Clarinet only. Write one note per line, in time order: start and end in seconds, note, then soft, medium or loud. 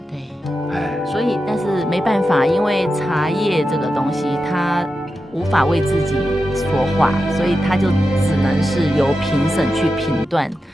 0.43 0.86 D4 soft
0.85 1.28 E4 soft
1.27 1.67 F#4 soft
1.66 2.83 G4 soft
2.84 3.27 F#4 soft
3.25 3.68 E4 soft
3.66 4.08 D4 soft
4.09 5.04 D4 soft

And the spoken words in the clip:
对，哎，所以但是没办法，因为茶叶这个东西它无法为自己说话，所以它就只能是由评审去评断